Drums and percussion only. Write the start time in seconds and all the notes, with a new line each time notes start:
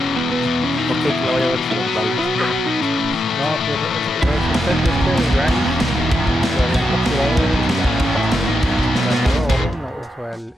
4.23 kick, crash
4.54 snare, crash
4.85 kick, crash
5.01 kick
5.17 snare, crash
5.33 kick
5.48 kick, crash
5.80 snare, crash
6.11 kick, crash
6.27 kick
6.43 snare, crash
6.59 kick
6.74 kick, crash
7.05 snare, crash
7.37 kick, crash
7.53 kick
7.69 snare, crash
7.85 kick
8.00 kick, crash
8.31 snare, crash
8.63 kick, crash
8.79 kick
8.95 snare
9.10 snare
9.26 kick, snare
9.49 kick, crash